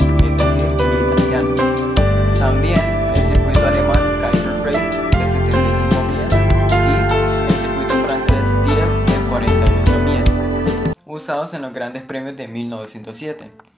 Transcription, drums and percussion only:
0.19 kick
0.39 closed hi-hat
0.59 closed hi-hat
0.79 closed hi-hat
1.17 snare, closed hi-hat
1.57 closed hi-hat
1.77 closed hi-hat
1.96 kick, closed hi-hat
2.36 closed hi-hat
2.76 snare, closed hi-hat
3.15 closed hi-hat
3.35 kick
3.54 kick, closed hi-hat
3.74 closed hi-hat
3.94 kick, closed hi-hat
4.33 snare, closed hi-hat
4.73 closed hi-hat
4.92 closed hi-hat
5.12 kick, closed hi-hat
5.51 closed hi-hat
5.91 snare, closed hi-hat
6.30 closed hi-hat
6.50 kick
6.69 closed hi-hat
7.09 closed hi-hat
7.49 snare, closed hi-hat
7.89 closed hi-hat
8.09 closed hi-hat
8.29 kick, closed hi-hat
8.69 closed hi-hat
9.07 snare, closed hi-hat
9.47 closed hi-hat
9.67 kick
9.86 kick, closed hi-hat
10.26 kick, closed hi-hat
10.66 snare
10.85 high tom

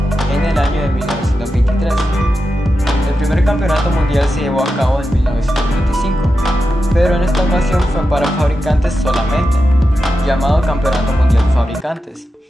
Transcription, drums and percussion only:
0.12 low woodblock, shaker
0.20 clap
0.34 shaker
0.56 kick, shaker
0.65 clap
0.87 kick
1.01 low woodblock, shaker
1.10 clap
1.23 kick, shaker
1.46 shaker
1.54 kick
1.68 low woodblock
1.90 low woodblock, shaker
1.99 clap
2.13 shaker
2.21 kick
2.35 shaker
2.66 kick
2.79 shaker
2.88 clap
3.02 shaker
3.25 shaker
3.33 kick
3.47 low woodblock, shaker
3.69 low woodblock, shaker
3.77 clap
3.92 shaker
4.14 kick, shaker
4.22 clap
4.59 low woodblock, shaker
4.67 clap
4.81 kick, shaker
5.03 shaker
5.12 kick
5.26 low woodblock
5.48 low woodblock, shaker
5.57 clap
5.71 shaker
5.80 kick
5.93 shaker
6.24 kick
6.38 shaker
6.46 clap
6.61 shaker
6.83 shaker
6.91 kick
7.05 low woodblock, shaker
7.28 low woodblock, shaker
7.36 clap
7.50 shaker
7.72 kick, shaker
7.80 clap
8.03 kick
8.17 low woodblock, shaker
8.25 clap
8.39 kick, shaker
8.62 shaker
8.70 kick
8.84 low woodblock
9.07 low woodblock, shaker
9.15 clap
9.29 shaker
9.37 kick
9.52 shaker
9.82 kick
9.96 shaker
10.04 clap
10.19 shaker
10.41 shaker
10.49 kick
10.63 low woodblock, shaker
10.85 low woodblock, shaker
10.94 clap
11.08 shaker
11.30 kick, shaker
11.38 clap
11.75 low woodblock, shaker

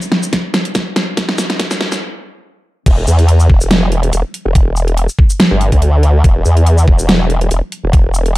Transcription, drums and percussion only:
0.02 shaker
0.12 snare
0.23 shaker
0.33 kick, snare, closed hi-hat
0.54 snare, closed hi-hat
0.65 closed hi-hat
0.75 kick, snare, closed hi-hat, shaker
0.96 snare, closed hi-hat
1.17 kick, snare, closed hi-hat
1.29 snare
1.38 snare, shaker
1.50 snare, closed hi-hat
1.59 kick, snare, closed hi-hat
1.71 snare, shaker
1.81 snare
1.92 snare, shaker
2.86 kick, closed hi-hat, crash
3.07 shaker
3.19 closed hi-hat
3.29 closed hi-hat
3.40 shaker
3.50 kick
3.61 shaker
3.71 snare, closed hi-hat
3.92 closed hi-hat
4.03 closed hi-hat
4.13 closed hi-hat, shaker
4.34 closed hi-hat
4.55 kick, closed hi-hat
4.76 shaker
4.88 closed hi-hat
4.97 closed hi-hat
5.09 shaker
5.19 kick
5.30 shaker
5.40 snare, closed hi-hat
5.61 closed hi-hat
5.72 kick, closed hi-hat
5.82 closed hi-hat
6.03 closed hi-hat
6.24 kick, closed hi-hat
6.45 shaker
6.57 closed hi-hat
6.67 closed hi-hat
6.78 shaker
6.88 kick
6.99 shaker
7.09 snare, closed hi-hat
7.30 closed hi-hat
7.41 closed hi-hat
7.51 closed hi-hat, shaker
7.72 closed hi-hat
7.93 kick, closed hi-hat
8.14 shaker
8.26 closed hi-hat

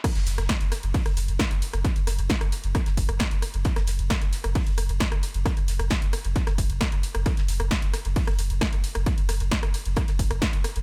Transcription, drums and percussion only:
0.04 kick, cross-stick, closed hi-hat, crash, ride
0.15 snare, closed hi-hat, ride
0.26 snare, closed hi-hat, open hi-hat, ride
0.38 cross-stick, closed hi-hat, ride
0.49 kick, snare, closed hi-hat, ride
0.61 closed hi-hat, ride
0.72 cross-stick, snare, closed hi-hat, open hi-hat, ride
0.83 closed hi-hat, ride
0.94 kick, closed hi-hat, open hi-hat, ride
1.06 cross-stick, closed hi-hat, ride
1.17 closed hi-hat, open hi-hat, ride
1.28 closed hi-hat, ride
1.39 kick, cross-stick, snare, closed hi-hat, ride
1.51 closed hi-hat, ride
1.62 closed hi-hat, open hi-hat, ride
1.73 cross-stick, closed hi-hat, ride
1.84 kick, closed hi-hat, ride
1.96 closed hi-hat, ride
2.07 cross-stick, snare, closed hi-hat, open hi-hat, ride
2.18 closed hi-hat, ride
2.29 kick, snare, closed hi-hat, ride
2.41 cross-stick, closed hi-hat, ride
2.52 closed hi-hat, open hi-hat, ride
2.64 closed hi-hat, ride
2.75 kick, cross-stick, closed hi-hat, ride
2.86 snare, closed hi-hat, ride
2.97 kick, closed hi-hat, open hi-hat, ride
3.09 cross-stick, closed hi-hat, ride
3.19 kick, snare, closed hi-hat, ride
3.31 closed hi-hat, ride
3.42 cross-stick, closed hi-hat, open hi-hat, ride
3.54 closed hi-hat, ride
3.65 kick, closed hi-hat, ride
3.76 cross-stick, snare, closed hi-hat, ride
3.87 snare, closed hi-hat, open hi-hat, ride
3.99 closed hi-hat, ride
4.10 kick, cross-stick, snare, closed hi-hat, ride
4.21 closed hi-hat, ride
4.33 snare, closed hi-hat, open hi-hat, ride
4.44 cross-stick, closed hi-hat, ride
4.55 kick, closed hi-hat, open hi-hat, ride
4.67 closed hi-hat, ride
4.78 cross-stick, closed hi-hat, open hi-hat, ride
4.89 closed hi-hat, ride
5.00 kick, snare, closed hi-hat, ride
5.12 cross-stick, closed hi-hat, ride
5.23 closed hi-hat, open hi-hat, ride
5.34 closed hi-hat, ride
5.46 kick, cross-stick, closed hi-hat, ride
5.57 closed hi-hat, ride
5.68 snare, closed hi-hat, open hi-hat, ride
5.79 cross-stick, closed hi-hat, ride
5.90 kick, snare, closed hi-hat, ride
6.02 closed hi-hat, ride
6.13 cross-stick, closed hi-hat, open hi-hat, ride
6.24 closed hi-hat, ride
6.36 kick, closed hi-hat, ride
6.47 cross-stick, snare, closed hi-hat, ride
6.58 kick, closed hi-hat, open hi-hat, ride
6.70 closed hi-hat, ride
6.81 kick, cross-stick, snare, closed hi-hat, ride
6.92 closed hi-hat, ride
7.03 closed hi-hat, open hi-hat, ride
7.15 cross-stick, closed hi-hat, ride
7.26 kick, cross-stick, closed hi-hat, ride
7.37 snare, closed hi-hat, ride
7.48 snare, closed hi-hat, open hi-hat, ride
7.60 cross-stick, closed hi-hat, ride
7.71 kick, snare, closed hi-hat, ride
7.82 closed hi-hat, ride
7.93 cross-stick, snare, closed hi-hat, open hi-hat, ride
8.05 closed hi-hat, ride
8.16 kick, closed hi-hat, open hi-hat, ride
8.27 cross-stick, closed hi-hat, ride
8.39 closed hi-hat, open hi-hat, ride
8.50 closed hi-hat, ride
8.61 kick, cross-stick, snare, closed hi-hat, ride
8.73 closed hi-hat, ride
8.84 closed hi-hat, open hi-hat, ride
8.95 cross-stick, closed hi-hat, ride
9.06 kick, closed hi-hat, ride
9.18 closed hi-hat, ride
9.29 cross-stick, snare, closed hi-hat, open hi-hat, ride
9.40 closed hi-hat, ride
9.51 kick, snare, closed hi-hat, ride
9.63 cross-stick, closed hi-hat, ride
9.74 closed hi-hat, open hi-hat, ride
9.85 closed hi-hat, ride
9.96 kick, cross-stick, closed hi-hat, ride
10.07 snare, closed hi-hat, ride
10.19 kick, closed hi-hat, open hi-hat, ride
10.31 cross-stick, closed hi-hat, ride
10.41 kick, snare, closed hi-hat, ride
10.53 closed hi-hat, ride
10.64 cross-stick, closed hi-hat, open hi-hat, ride
10.76 closed hi-hat, ride

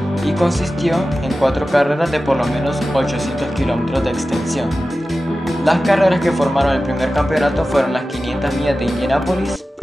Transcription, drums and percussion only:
0.17 closed hi-hat, tambourine
0.36 closed hi-hat
0.54 kick, closed hi-hat, tambourine
0.93 closed hi-hat, tambourine
1.12 kick, closed hi-hat
1.30 snare, closed hi-hat, tambourine
1.49 kick
1.67 closed hi-hat, tambourine
2.05 closed hi-hat, tambourine
2.43 closed hi-hat, tambourine
2.81 snare, closed hi-hat, tambourine
3.19 closed hi-hat, tambourine
3.38 closed hi-hat
3.57 kick, closed hi-hat, tambourine
3.95 kick, closed hi-hat, tambourine
4.14 closed hi-hat
4.32 snare, closed hi-hat, tambourine
4.71 kick, closed hi-hat, tambourine
4.90 closed hi-hat
5.09 closed hi-hat, tambourine
5.47 closed hi-hat, tambourine
5.66 closed hi-hat
5.85 snare, closed hi-hat, tambourine
6.23 closed hi-hat, tambourine
6.41 closed hi-hat
6.61 kick, closed hi-hat, tambourine
6.99 closed hi-hat, tambourine
7.18 kick, closed hi-hat
7.37 snare, closed hi-hat, tambourine
7.56 kick
7.75 closed hi-hat, tambourine
8.12 closed hi-hat, tambourine
8.50 closed hi-hat, tambourine
8.88 snare, closed hi-hat, tambourine
9.26 closed hi-hat, tambourine
9.45 closed hi-hat

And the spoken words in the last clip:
y consistió en cuatro carreras de por lo menos 800 kilómetros de extensión. Las carreras que formaron el primer campeonato fueron las 500 millas de Indianápolis,